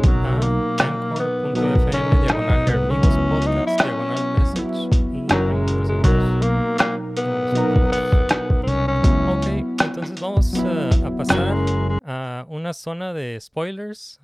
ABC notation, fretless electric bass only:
X:1
M:4/4
L:1/16
Q:"Swing 16ths" 1/4=80
K:B
V:1 name="Fretless electric bass" clef=bass
B,,,3 z8 z3 =C,,2 | C,,3 z8 z F,,,4 | B,,,3 z8 z3 =C,,2 | C,,3 z8 z F,,,4 |]